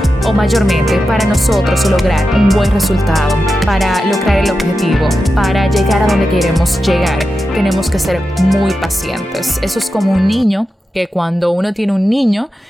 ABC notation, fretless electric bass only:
X:1
M:4/4
L:1/16
Q:"Swing 16ths" 1/4=92
K:Gm
V:1 name="Fretless electric bass" clef=bass
C,,8 C,,4 G,,,2 C,, B,,, | G,,,8 z2 D,, z3 B,,,2 | C,,8 C,,8 | D,,8 z2 A,,, z3 F,,2 |]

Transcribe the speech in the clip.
o mayormente para nosotros lograr un buen resultado, para lograr el objetivo, para llegar a donde queremos llegar, tenemos que ser muy pacientes. Eso es como un niño que cuando uno tiene un niño,